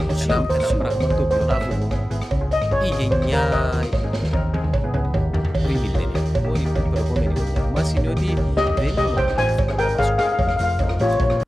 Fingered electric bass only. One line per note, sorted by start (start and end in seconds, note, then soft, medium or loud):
0.09 0.48 D#2 loud
0.49 0.59 D#2 medium
0.70 0.99 G#1 medium
1.00 1.38 D#2 medium
1.40 1.50 D#2 medium
1.51 1.70 G#1 medium
1.71 2.09 G#1 loud
2.11 2.20 G#1 medium
2.31 2.60 C#2 medium
2.61 3.00 G#1 medium
3.02 3.11 G#1 medium
3.12 3.31 D#2 loud
3.32 3.70 D#2 loud
3.72 3.82 D#2 medium
3.93 4.21 G#1 medium
4.22 4.61 D#2 medium
4.63 4.73 D#2 medium
4.74 4.93 G#1 loud
4.94 5.13 C#2 loud
5.14 5.33 D#2 medium
5.33 5.43 D#2 medium
5.55 5.73 D#2 medium
5.74 6.12 C2 medium
6.14 6.34 D#2 medium
6.35 6.54 A#1 medium
6.55 6.84 D#2 loud
6.85 7.14 D#2 medium
7.16 7.35 D#2 medium
7.35 7.74 C2 medium
7.77 7.96 D#2 loud
7.97 8.16 A#1 medium
8.16 8.45 D#2 medium
8.47 8.76 C#2 loud
8.77 8.96 C2 medium
8.98 9.36 C2 medium
9.38 9.57 A1 medium
9.59 9.97 G#1 loud
9.98 10.18 G#1 medium
10.39 10.58 F1 loud
10.59 10.98 F1 medium
11.00 11.19 A1 medium
11.20 11.43 A#1 loud